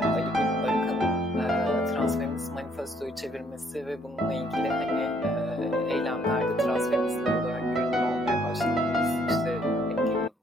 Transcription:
\new Staff \with { instrumentName = "Upright piano" } { \time 3/4 \key a \minor \tempo 4 = 174 << { e''4 g''4 a''4 | g''4. f''8 d''4 | e''2.~ | e''2 r4 |
e''4 g''8 f''8 e''4 | d''4. c''8 b'4 | a'8 b'8 cis''8 b'8 cis''4 | dis''4. e''8 fis''4 |
gis''4 f''8 e''8 f''4 | e''4 d''4 c''8 a'8 | } \\ { a,,4 <a c' a'>4 <a c' a'>4 | f,4 <a c' a'>4 <a c' a'>4 | <e, b e' gis'>2.~ | <e, b e' gis'>2. |
a,,4 <c' e' a'>4 <c' e' a'>4 | a,,4 <c' e' a'>4 <c' e' a'>4 | a,,4 <b fis'>4 <b fis'>4 | a,,4 <b fis'>4 <b fis'>4 |
gis,,4 <b e'>4 <b e'>4 | a,,4 <a c' e'>4 <a c' e'>4 | } >> }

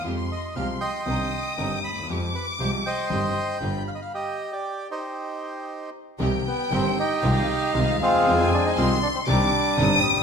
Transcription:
<<
  \new Staff \with { instrumentName = "Violin section" } { \time 4/4 \key c \minor \tempo 4 = 117 c'''4 c'''4 ees'''2 | d'''2 c'''4 b''4 | r1 | g''2 f''2 |
aes''4 c'''4 d'''4 ees'''4 | }
  \new Staff \with { instrumentName = "Bandoneon" } { \time 4/4 \key c \minor << { r8 ees''8 f''8 c'''4. r8 b''8 | r8 b'8 c''8 g''2 f''32 ees''32 f''16 | ees''8. d''8. c''2 r8 | r8 b8 c'8 g'4. r8 f'8~ |
f'8 d'16 ees'16 f'8 d'16 c'16 d'4. r8 | } \\ { r4. <ees'' g''>2 r8 | r4. <c'' ees''>4. r4 | g'8. g'8. <ees' g'>2 r8 | r4. ees'2 <aes c'>8~ |
<aes c'>4. r8 g2 | } >> }
  \new Staff \with { instrumentName = "String section" } { \time 4/4 \key c \minor <aes f' g'>8 r8 <aes f' g'>8 r8 <c' d' ees'>8 r8 <c' d' ees'>8 r8 | <aes f' g'>8 r8 <aes f' g'>8 r8 <c' ees' g'>8 r8 <b f' g'>8 r8 | r1 | <c' ees' g'>8 r8 <c' ees' g'>8 r8 <aes c' f'>8 r8 <aes c' f'>8 r8 |
<aes ees' f'>8 r8 <aes ees' f'>8 r8 <c' d' ees'>8 r8 <c' d' ees'>8 r8 | }
  \new Staff \with { instrumentName = "Grand piano" } { \clef bass \time 4/4 \key c \minor <f, f aes c' g'>8 r8 <c, c f aes c' g'>8 r8 <c, c ees c' d' g'>8 r8 <g,, g, ees c' d' g'>8 r32 d,32 ees,32 e,32 | <f, f aes c' g'>8 r8 <c, c f aes c' g'>8 r8 <g,, g, ees g c' g'>8 r8 <g,, g, d g b f'>8 r8 | r1 | <c, c ees g c' g'>8 r8 <g,, g, ees g c' g'>8 r8 <c, c ees aes c' f'>8 r8 <c, c ees aes c' f'>8 r32 d,32 ees,32 e,32 |
<f, ees f aes c' f'>8 r8 <c, c ees aes c' f'>8 r8 <c, c ees c' d' g'>8 r8 <g,, g, ees c' d' g'>8 r32 a,,32 bes,,32 r32 | }
  \new Staff \with { instrumentName = "Double bass" } { \clef bass \time 4/4 \key c \minor f,8 r8 c,8 r8 c,8 r8 g,,8 ees,8 | f,8 r8 c,8 r8 g,,8 r8 g,,8 r8 | r1 | c,8 r8 g,,8 r8 c,8 r8 c,8 ees,8 |
f,8 r8 c,8 r8 c,8 r8 g,,8 bes,,8 | }
>>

